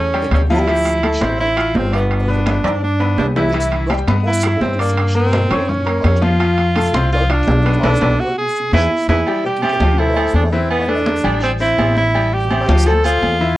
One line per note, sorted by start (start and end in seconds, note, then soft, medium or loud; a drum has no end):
0.00 0.28 E2 medium
0.00 0.30 C#4 medium
0.14 0.43 G3 medium
0.14 0.43 G4 medium
0.14 0.44 G5 medium
0.14 high conga soft
0.14 high timbale medium
0.31 1.15 D2 loud
0.31 0.42 C#4 medium
0.31 high conga medium
0.31 high timbale medium
0.31 low timbale medium
0.50 0.65 F3 medium
0.50 1.36 E4 loud
0.50 0.65 F4 medium
0.50 0.65 F5 medium
0.50 high conga medium
0.67 0.97 F3 medium
0.67 0.97 G4 medium
0.67 0.97 E5 medium
0.67 high conga soft
0.67 high timbale medium
0.85 high conga soft
0.85 high timbale medium
1.03 1.18 A3 medium
1.03 1.18 A4 medium
1.03 1.18 A5 medium
1.03 high conga medium
1.03 high timbale medium
1.21 1.71 A1 medium
1.21 1.50 C4 medium
1.21 1.51 C5 medium
1.21 1.51 C6 medium
1.21 high conga medium
1.21 high timbale medium
1.40 1.78 E4 loud
1.40 high conga soft
1.56 1.86 F4 medium
1.56 1.86 F5 medium
1.56 1.86 F6 medium
1.56 high conga soft
1.56 high timbale loud
1.74 2.58 G1 medium
1.74 1.94 C4 medium
1.74 high conga medium
1.74 low timbale medium
1.92 2.32 B3 medium
1.92 2.22 D4 medium
1.92 2.22 D5 medium
1.92 2.22 D6 medium
1.92 high conga soft
1.92 high timbale medium
2.11 high conga soft
2.11 high timbale medium
2.28 2.58 B3 medium
2.28 2.83 D4 medium
2.28 2.58 B4 medium
2.28 2.58 B5 medium
2.28 high conga soft
2.46 high conga medium
2.46 high timbale medium
2.64 3.14 G2 medium
2.64 2.94 D4 medium
2.64 2.94 D5 medium
2.64 2.94 D6 medium
2.64 high conga soft
2.64 low conga medium
2.64 high timbale loud
2.83 3.16 D4 loud
2.83 high conga soft
3.00 3.29 B3 medium
3.00 3.29 B4 medium
3.00 3.30 B5 medium
3.00 high conga soft
3.00 high timbale medium
3.18 4.01 C2 medium
3.18 3.27 D4 medium
3.18 high conga medium
3.18 low timbale medium
3.36 3.51 E3 medium
3.36 3.51 E4 medium
3.36 3.95 E4 medium
3.36 3.51 E5 medium
3.36 high conga medium
3.36 low timbale medium
3.53 3.83 E3 medium
3.53 3.83 E4 medium
3.53 3.83 E5 medium
3.53 high conga soft
3.53 high timbale medium
3.72 high conga soft
3.72 high timbale medium
3.89 4.04 G3 medium
3.89 4.04 G4 medium
3.89 4.04 G5 medium
3.89 high conga medium
3.89 high timbale medium
4.07 4.57 G2 medium
4.07 4.37 B3 medium
4.07 4.37 B4 medium
4.07 4.37 B5 medium
4.07 high conga medium
4.07 high timbale medium
4.26 4.59 E4 loud
4.26 high conga soft
4.43 4.73 E4 medium
4.43 4.73 E5 medium
4.43 4.73 E6 medium
4.43 high conga soft
4.43 high timbale loud
4.61 5.44 G2 medium
4.61 4.78 C4 medium
4.61 high conga medium
4.61 low timbale medium
4.79 5.13 A#3 medium
4.79 5.09 D4 medium
4.79 5.09 D5 medium
4.79 5.09 D6 medium
4.79 high conga soft
4.79 high timbale medium
4.97 high conga soft
4.97 high timbale medium
5.15 5.44 A#3 medium
5.15 5.70 C4 loud
5.15 5.44 A#4 medium
5.15 5.44 A#5 medium
5.15 high conga soft
5.33 high conga medium
5.33 high timbale medium
5.50 6.00 F#2 medium
5.50 5.80 C#4 medium
5.50 5.80 C#5 medium
5.50 5.80 C#6 medium
5.50 high conga soft
5.50 low conga medium
5.50 high timbale loud
5.69 6.04 C#4 medium
5.69 high conga soft
5.69 low conga medium
5.86 6.16 A#3 medium
5.86 6.16 A#4 medium
5.86 6.16 A#5 medium
5.86 high conga soft
5.86 high timbale medium
6.04 6.88 F2 medium
6.04 6.25 C#4 loud
6.04 high conga medium
6.04 high timbale medium
6.04 low timbale medium
6.22 6.36 F3 medium
6.22 6.36 F4 medium
6.22 7.12 F4 loud
6.22 6.37 F5 medium
6.22 high conga medium
6.40 6.69 F3 medium
6.40 6.69 F4 medium
6.40 6.70 F5 medium
6.40 high conga soft
6.40 high timbale medium
6.58 high conga soft
6.58 high timbale medium
6.76 6.91 A3 medium
6.76 6.91 A4 medium
6.76 6.91 A5 medium
6.76 high conga medium
6.76 high timbale medium
6.93 7.43 C2 loud
6.93 7.23 C4 medium
6.93 7.23 C5 medium
6.93 7.24 C6 medium
6.93 high conga medium
6.93 high timbale medium
7.12 7.32 F4 loud
7.12 high conga soft
7.29 7.83 D4 loud
7.29 7.59 F4 medium
7.29 7.59 F5 medium
7.29 7.59 F6 medium
7.29 high conga soft
7.29 high timbale medium
7.47 7.81 B1 medium
7.47 high conga medium
7.47 low timbale medium
7.65 7.80 B3 medium
7.65 7.80 B4 medium
7.65 7.80 B5 medium
7.65 high conga soft
7.65 high timbale medium
7.83 7.97 B1 loud
7.83 8.21 D4 loud
7.83 7.95 A4 loud
7.83 7.95 B4 loud
7.83 7.95 D5 loud
7.83 high conga loud
7.83 high timbale loud
8.01 8.14 B1 loud
8.01 8.13 A4 medium
8.01 8.13 B4 medium
8.01 8.13 D5 loud
8.01 high conga medium
8.01 high timbale medium
8.20 8.37 F#4 loud
8.38 8.71 G#4 loud
8.72 8.86 E2 loud
8.72 9.07 E4 loud
8.72 8.85 E4 loud
8.72 8.85 G#4 loud
8.72 8.85 B4 medium
8.72 high conga medium
8.72 high timbale loud
9.08 9.22 E2 loud
9.08 9.42 E4 medium
9.08 9.21 E4 medium
9.08 9.21 G#4 loud
9.08 9.20 B4 medium
9.08 high conga loud
9.08 high timbale medium
9.27 9.56 G3 medium
9.27 9.57 G4 medium
9.27 9.57 G5 medium
9.27 high conga soft
9.27 low agogo medium
9.45 9.62 G4 medium
9.45 high conga soft
9.62 9.77 C4 medium
9.62 10.00 G4 loud
9.62 9.78 C5 medium
9.62 9.78 E5 medium
9.62 high conga medium
9.62 low agogo loud
9.80 10.30 D2 medium
9.80 9.96 F3 medium
9.80 9.96 F4 medium
9.80 9.96 F5 medium
9.80 high conga loud
9.98 10.14 A3 medium
9.98 10.35 E4 loud
9.98 10.14 A4 medium
9.98 10.14 C5 medium
9.98 high conga soft
9.98 low agogo medium
10.16 10.46 A3 medium
10.16 10.46 A4 medium
10.16 10.46 C5 medium
10.16 high conga soft
10.16 low agogo loud
10.33 11.18 E2 loud
10.33 10.43 D4 medium
10.33 high conga medium
10.33 low agogo medium
10.52 10.82 E3 medium
10.52 10.70 C4 medium
10.52 10.82 E4 medium
10.52 10.82 E5 medium
10.52 high conga soft
10.70 10.91 B3 loud
10.70 high conga soft
10.70 low agogo loud
10.88 11.18 A3 medium
10.88 11.43 D4 loud
10.88 11.18 A4 medium
10.88 11.18 B4 medium
10.88 high conga soft
10.88 low agogo medium
11.06 high conga medium
11.24 11.74 A1 medium
11.24 11.53 G3 medium
11.24 11.54 G4 medium
11.24 11.54 G5 medium
11.24 high conga soft
11.24 low conga medium
11.24 low agogo loud
11.43 11.51 C4 loud
11.43 high conga soft
11.43 low agogo medium
11.60 11.75 C4 medium
11.60 11.94 E4 loud
11.60 11.75 C5 medium
11.60 11.76 E5 medium
11.60 high conga soft
11.78 12.62 A1 medium
11.78 12.08 C4 medium
11.78 12.09 C5 medium
11.78 12.09 E5 medium
11.78 high conga medium
11.78 low timbale medium
11.78 low agogo loud
11.97 12.35 E4 loud
11.97 high conga medium
12.15 12.44 G3 medium
12.15 12.45 G4 medium
12.15 12.44 G5 medium
12.15 high conga soft
12.15 low agogo medium
12.33 12.89 G4 loud
12.33 high conga soft
12.51 12.65 C4 medium
12.51 12.65 C5 medium
12.51 12.66 E5 medium
12.51 high conga medium
12.51 low agogo loud
12.68 13.18 D2 loud
12.68 12.83 F3 medium
12.68 12.83 F4 medium
12.68 12.84 F5 medium
12.68 high conga loud
12.86 13.01 A3 medium
12.86 13.01 A4 medium
12.86 13.05 A4 loud
12.86 13.02 C5 medium
12.86 high conga soft
12.86 low agogo medium
13.04 13.34 A3 medium
13.04 13.56 F4 loud
13.04 13.34 A4 medium
13.04 13.34 C5 medium
13.04 high conga soft
13.04 low agogo loud
13.22 13.56 E2 medium
13.22 high conga medium
13.22 low agogo medium
13.41 13.56 E3 medium
13.41 13.56 E4 medium
13.41 13.56 E5 medium
13.41 high conga soft